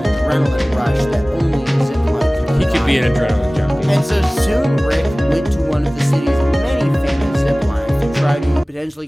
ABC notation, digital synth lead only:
X:1
M:4/4
L:1/16
Q:1/4=111
K:Db
V:1 name="Digital synth lead"
e2 z c z2 c4 z6 | e2 z d z2 e4 z6 | e2 z d z2 d4 z6 | e2 z d z2 d4 z6 |]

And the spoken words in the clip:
adrenaline rush that only a zipline can provide. He could be an adrenaline junkie. And so soon Rick went to one of the city's many famous zip lines to try to potentially